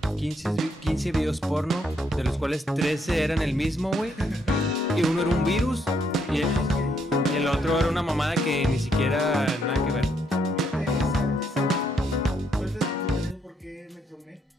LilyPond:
<<
  \new Staff \with { instrumentName = "Analog polysynth" } { \time 4/4 \key gis \dorian \tempo 4 = 108 r1 | r1 | <gis b cis' fis' ais'>8. r8 <gis b cis' fis' ais'>8. r8 <fis cis' dis' eis' ais'>8 r8 <gis b cis' eis' b'>8~ | <gis b cis' eis' b'>8 r16 <gis b cis' eis' b'>8 r8 <gis b cis' eis' b'>16 r4 <fis ais cis' eis' ais'>8 r8 |
<gis b cis' fis' ais'>8. r8 <gis b cis' fis' ais'>8. r8 <fis cis' dis' eis' ais'>8 r8 <gis b cis' eis' b'>8~ | <gis b cis' eis' b'>8 r16 <gis b cis' eis' b'>8 r8 <gis b cis' eis' b'>16 r4 <fis ais cis' eis' ais'>8 r8 | }
  \new Staff \with { instrumentName = "Analog synth bass" } { \clef bass \time 4/4 \key gis \dorian gis,,8 r16 gis,16 r8 cis,8 dis,8 fis,8 r16 dis,16 cis,16 d,16 | cis,8 r16 cis16 r8 cis,8 gis,,8 b,,8 r8 a,,8 | gis,,8 r16 gis,16 r8 cis,8 dis,8 fis,8 r16 dis,16 cis,16 d,16 | cis,8 r16 cis16 r8 cis,8 fis,,8 gis,,8 r8 a,,8 |
gis,,8 r16 gis,16 r8 cis,8 dis,8 fis,8 r16 dis,16 cis,16 d,16 | cis,8 r16 cis16 r8 cis,8 fis,,8 gis,,8 r8 a,,8 | }
  \new DrumStaff \with { instrumentName = "Drums" } \drummode { \time 4/4 <hh bd>16 hh16 hh16 hh16 <hc sn>16 hh16 <hh bd>16 hh16 <hh bd>8 hh16 hh16 <hc sn>8 hh16 <hh bd>16 | <hh bd>8 hh16 hh16 <hc sn>8 <hh bd>16 hh16 <hh bd>16 hh16 <hh bd>16 hh16 <hc sn>16 hh16 <hh bd>16 hh16 | <cymc bd>8 hh16 hh16 <hc hh sn>16 hh16 <hh bd>16 hh16 <hh bd>16 hh16 hh16 hh16 <hc hh sn>8 hho16 <hh bd>16 | <hh bd>8 hh16 hh16 <hc hh sn>8 <hh bd>16 hh16 <hh bd>8 hh16 hh16 <hc hh sn>16 hh16 <hho bd>16 hh16 |
<hh bd>8 hh16 hh16 <hc hh sn>8 <hh bd>16 hh16 <hh bd>16 hh16 hh16 hh16 <hc hh sn>8 hho16 <hh bd>16 | <hh bd>8 hh16 hh16 <hc hh sn>8 <hho bd>16 hh16 <hh bd>16 hh16 <hh bd>16 hh16 <hc hh sn>8 <hho bd>16 hh16 | }
>>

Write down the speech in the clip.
15, vi- 15 videos porno, de los cuales 13 eran el mismo, güey. Y uno era un virus. Güey, Y no, el, es que ahí... y el otro era una mamada que ni siquiera nada que ver. Fíjate, esa, esa, por eso te platico por qué me traumé,